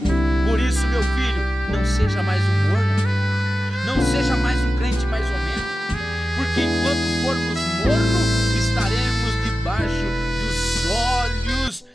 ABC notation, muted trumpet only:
X:1
M:4/4
L:1/8
Q:"Swing" 1/4=62
K:C
V:1 name="Muted trumpet"
E G2 A G A B c | B z G2 ^G3 e | c2 A z B3 c |]